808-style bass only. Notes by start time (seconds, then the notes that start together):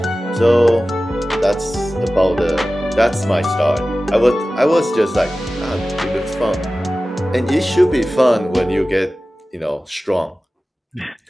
Already playing: F#2
0.36 F#2
1.10 F#1
1.74 G1
1.95 B2
2.07 G1
2.38 G1
2.92 B1
3.13 G2
3.77 G1
5.14 F#1
5.36 E1
5.47 F#1
5.68 F#2
5.78 F#1
6.53 A1
6.75 F#2
7.17 F#2
7.91 F#1
8.55 F#1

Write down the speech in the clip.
So that's about the that's my start. I was I was just like, ah, it looks fun, and it should be fun when you get you know strong.